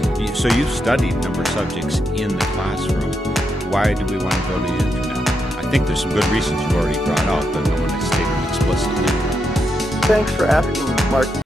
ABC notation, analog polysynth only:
X:1
M:4/4
L:1/16
Q:1/4=126
K:F#m
V:1 name="Analog polysynth"
G3 F3 E3 D6 z | [FA]3 [FA]3 [A,F]3 [EG]6 z | [^DF]3 [DF]3 [B,D]3 [B,D]6 z | [FA]3 [FA]3 [DF]3 [FA]6 z |
[GB]3 [GB]3 [EG]3 [DF]6 z | [FA]3 [FA]3 [A,F]3 [EG]6 z |]